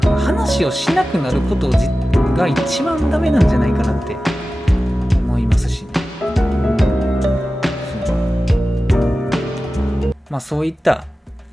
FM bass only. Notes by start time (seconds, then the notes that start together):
0.04 C#2
1.31 B1
3.00 D2
3.42 C#2
4.68 B1
6.37 C#2
6.80 C2
8.07 A#1
9.75 C#2